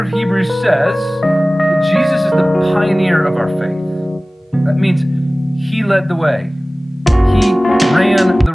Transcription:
Already playing: tine electric piano B2 G#3 D#4
0.13 tine electric piano A#4
0.50 tine electric piano B4
0.86 tine electric piano C#5
1.23 tine electric piano D#3 F#3 C#4 D#5
1.60 tine electric piano D#5
1.96 tine electric piano C#5
2.32 tine electric piano D#3 F#3 C#4 A#4
2.55 tine electric piano F#4
4.53 tine electric piano C#3 F3 B3
7.06 fingered electric bass F#1, tine electric piano A#3 C#4 F4, kick, closed hi-hat
7.13 tine electric piano F#4
7.42 closed hi-hat
7.65 tine electric piano A3 F4
7.69 tine electric piano C#4 F#4
7.74 tine electric piano A#3
7.80 finger snap, snare, closed hi-hat
8.18 closed hi-hat
8.41 fingered electric bass A#1, kick

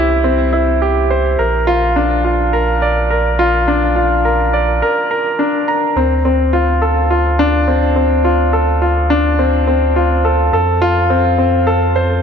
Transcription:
Already playing: sub bass C2, grand piano C4 E4 G4 C5
0.24 grand piano C4
0.53 grand piano E4
0.82 grand piano G4
1.10 grand piano C5
1.39 sub bass A#1, grand piano A#4
1.67 grand piano F4
1.96 grand piano D4
2.24 grand piano F4
2.53 grand piano A#4
2.82 grand piano D5
3.10 grand piano A#4
3.39 grand piano F4
3.68 grand piano D4
3.96 grand piano F4
4.25 grand piano A#4
4.53 grand piano D5
4.82 grand piano A#4
5.11 grand piano A#4
5.39 grand piano D4
5.68 grand piano A#5
5.96 sub bass D2, grand piano C4
6.25 grand piano C4
6.53 grand piano F4
6.82 grand piano A4
7.10 grand piano F4
7.39 grand piano D4
7.68 grand piano C4
7.96 grand piano C4
8.25 grand piano F4
8.53 grand piano A4
8.82 grand piano F4
9.10 grand piano D4
9.39 grand piano C4
9.67 grand piano C4
9.96 grand piano F4
10.25 grand piano A4
10.53 sub bass F2, grand piano A4
10.82 grand piano F4
11.10 grand piano C4
11.38 grand piano C4
11.67 grand piano A4
11.96 grand piano C5

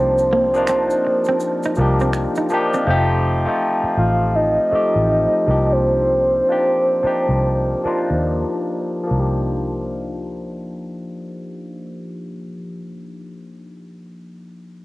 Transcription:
Already playing: fingered electric bass C2, tine electric piano F3 A#3 D4 D#4 G4, soft synth lead C5
0.18 shaker
0.33 clean electric guitar A#3
0.53 tine electric piano F3 A#3 D4 D#4 F4, shaker
0.67 clean electric guitar C4, finger snap, shaker
0.90 shaker
1.07 muted clean electric guitar stroke
1.24 shaker
1.29 clean electric guitar C4
1.40 shaker
1.63 clean electric guitar D#4, shaker
1.75 fingered electric bass C2, tine electric piano F3 A#3 D4, shaker
1.79 tine electric piano D#4 G4, muted clean electric guitar stroke
2.00 clean electric guitar C4, shaker
2.13 finger snap, shaker
2.35 clean electric guitar D#4, shaker
2.49 tine electric piano F3 A#3 D4 D#4, muted clean electric guitar stroke, shaker
2.54 tine electric piano G4
2.74 clean electric guitar C4, shaker
2.87 fingered electric bass F1, tine electric piano F3 A3 C4 D#4 G4
3.45 tine electric piano F3 A3 C4 D#4
3.50 tine electric piano F4
3.84 muted fingered electric bass stroke
3.97 fingered electric bass A1, soft synth lead F5
4.35 soft synth lead D#5
4.71 tine electric piano F3 A3 C4 D#4 G4, muted fingered electric bass stroke
4.96 fingered electric bass A1
5.47 fingered electric bass C2, tine electric piano F3 A#3 D4 D#4
5.51 tine electric piano G4
5.72 soft synth lead C5
6.48 tine electric piano F3 A#3 D4 D#4 G4
7.03 tine electric piano F3 A#3 D4 D#4, muted fingered electric bass stroke
7.07 tine electric piano G4
7.29 fingered electric bass C2
7.84 tine electric piano F3 A#3 D4 D#4 F4, muted fingered electric bass stroke
8.10 fingered electric bass D#2
9.03 tine electric piano F3 A#3
9.11 fingered electric bass C2, tine electric piano D4
9.15 tine electric piano D#4
9.19 tine electric piano G4

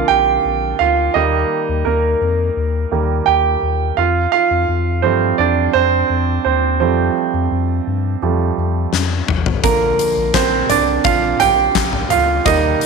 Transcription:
Already playing: grand piano D3 F3 A#3 C4 D4 F4 A#4 C5 D5 F5
0.08 analog synth bass A#1, grand piano G4 G5
0.45 analog synth bass A#1
0.79 analog synth bass D2, grand piano F4 F5
1.14 analog synth bass D#2, grand piano D#3 G3 A#3 D#4 D#5
1.69 analog synth bass D#2
1.85 analog synth bass D#2, grand piano A#3 A#4
2.21 analog synth bass F2
2.57 analog synth bass D#2
2.92 analog synth bass D#2, grand piano D#3 G3 A#3
3.26 analog synth bass D#2, grand piano G4 G5
3.63 analog synth bass D#2
3.97 analog synth bass F2, grand piano F4 F5
4.32 grand piano F4 F5
4.51 analog synth bass F2
4.69 analog synth bass F2
5.02 analog synth bass G2, grand piano F3 G3 A3 C4 C5
5.38 analog synth bass F2, grand piano D4 D5
5.73 analog synth bass F2, grand piano C4 C5
6.10 analog synth bass F2
6.45 analog synth bass D#2, grand piano C4 C5
6.80 analog synth bass F2, grand piano F3 G3 A3 C4 C5
7.34 analog synth bass F2
7.52 analog synth bass F2
7.87 analog synth bass G2
8.22 analog synth bass F2, grand piano F3 G3 A3
8.58 analog synth bass F2
8.93 analog synth bass F2, snare
9.28 analog synth bass A1, mid tom
9.46 floor tom
9.63 analog synth bass A#1, grand piano D3 F3 A#3 A#4, kick, closed hi-hat
9.99 closed hi-hat
10.17 analog synth bass A#1
10.34 analog synth bass A#1, grand piano C4 C5, kick, snare, clap, closed hi-hat
10.70 analog synth bass C2, grand piano D4 D5, closed hi-hat, floor tom
11.04 analog synth bass A#1, grand piano F4 F5, kick, closed hi-hat
11.40 analog synth bass A#1, grand piano G4 G5, closed hi-hat, floor tom
11.75 analog synth bass A#1, kick, snare, clap, closed hi-hat
11.93 floor tom
12.10 analog synth bass D2, grand piano F4 F5, closed hi-hat, floor tom
12.45 analog synth bass D#2, grand piano D#3 G3 A#3 D#4 D#5, kick, closed hi-hat
12.81 closed hi-hat

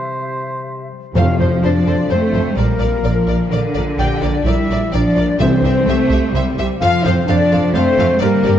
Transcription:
Already playing: french horn section C3, harp C3 G3 E4 G4 E5, clarinet G4, oboe C5, flute E5
0.18 harp C5
0.42 harp G4
0.67 harp C5
0.91 harp G3
1.14 double bass section F2, harp F2, timpani F2, cello section F3, french horn section F4, viola section A4 C5, violin section C5 F5, clarinet F5, flute F5
1.27 harp C3
1.39 double bass section F2, harp A3, french horn section C4, viola section A4 C5, flute C5, clarinet C5, violin section C5
1.51 harp F4
1.62 double bass section F2, french horn section D4, viola section A4 C5, harp C5, violin section C5 D5, flute D5, clarinet D5
1.74 harp A4
1.86 double bass section F2, viola section A4 C5, violin section C5, harp F5
1.98 harp C6
2.10 double bass section F2, cello section A3, french horn section C4, viola section A4 C5, clarinet C5, violin section C5, flute C5, harp F5
2.22 harp C5
2.33 double bass section F2, harp A3, viola section A4 C5, violin section C5
2.45 harp C3
2.56 double bass section A#1, harp A#2, cello section G3, french horn section A#3, clarinet A#4, viola section A#4, violin section A#4 D5, flute A#4
2.68 harp F3
2.79 double bass section A#1, viola section A#4, violin section D5
2.92 harp F4
3.03 double bass section A#1, cello section F3, viola section A#4, harp D5, violin section D5
3.15 harp A#4
3.27 double bass section A#1, viola section A#4, violin section D5, harp F5
3.39 harp D6
3.50 double bass section A#1, cello section D3, viola section A#4, violin section D5, harp F5
3.62 harp D5
3.74 double bass section A#1, harp A#3, viola section A#4, violin section D5
3.86 harp F3
3.98 double bass section A#1, harp A#2, french horn section G4, viola section A#4 D5, violin section D5 G5, clarinet G5, flute G5
4.10 harp G3
4.21 double bass section A#1, harp A#3, french horn section D4, viola section A#4 D5, violin section D5, flute D5, clarinet D5
4.33 harp G4
4.45 double bass section A#1, cello section G3, french horn section E4, viola section A#4 D5, violin section D5 E5, flute E5, clarinet E5
4.56 harp A#4
4.68 double bass section A#1, viola section A#4 D5, violin section D5, harp G5
4.80 harp D6
4.92 double bass section A#1, cello section F3, french horn section D4, viola section A#4 D5, violin section D5, flute D5, clarinet D5, harp G5
5.15 double bass section A#1, harp A#3, viola section A#4 D5, violin section D5
5.26 harp G3
5.39 double bass section C2, harp C3, timpani C3, cello section E3, french horn section C4, viola section G4 C5, flute C5, violin section C5 E5, clarinet C5
5.51 harp C4
5.62 double bass section C2, harp G3, viola section G4 C5, violin section E5
5.75 harp E4
5.86 double bass section C2, cello section A3, viola section G4 C5, harp C5, violin section E5
5.98 harp G4
6.09 double bass section C2, viola section G4 C5, harp E5, violin section E5
6.22 harp C6
6.33 double bass section C2, cello section G3, viola section G4 C5, harp E5, violin section E5
6.45 harp C5
6.57 double bass section C2, harp G3, viola section G4 C5, violin section E5
6.70 harp C4
6.80 double bass section F2, harp F2, cello section F3, french horn section F4, viola section A4 C5, flute F5, clarinet F5, violin section F5
6.93 harp C3
7.05 double bass section F2, harp A3, french horn section C4, viola section A4 C5, violin section C5 F5, clarinet C5, flute C5
7.16 harp F4
7.26 double bass section F2, cello section F3, french horn section D4, viola section A4 C5, harp C5, flute D5, violin section D5 F5, clarinet D5
7.40 harp A4
7.51 double bass section F2, viola section A4 C5, violin section F5, harp F5
7.64 harp C6
7.73 double bass section F2, cello section A3, french horn section C4, viola section A4 C5, flute C5, clarinet C5, violin section C5 F5, harp F5
7.87 harp C5
7.97 double bass section F2, harp A3, viola section A4 C5, violin section F5
8.10 harp C3
8.20 double bass section G2, harp G2, cello section G3, french horn section A#3, viola section G4 A#4, clarinet A#4, violin section A#4 D5, flute A#4
8.33 harp D3
8.44 double bass section G2, viola section G4 A#4, violin section D5
8.56 harp D4

